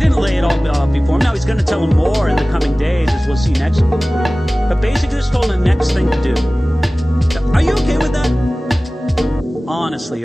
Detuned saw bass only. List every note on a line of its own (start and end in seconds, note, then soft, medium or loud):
0.00 0.73 G#1 medium
0.74 1.14 C#2 loud
1.12 1.57 B1 medium
1.68 1.90 E2 medium
1.91 2.60 G#1 loud
2.61 2.86 G#1 loud
2.84 3.54 B1 medium
3.54 4.47 D#2 medium
4.48 4.88 G#1 loud
4.86 5.44 F#1 medium
5.42 5.64 B1 loud
5.66 6.35 B1 loud
6.37 6.61 B1 loud
6.60 7.29 D#2 medium
7.30 8.23 F#1 medium
8.24 8.46 B1 loud
9.18 9.40 F#1 medium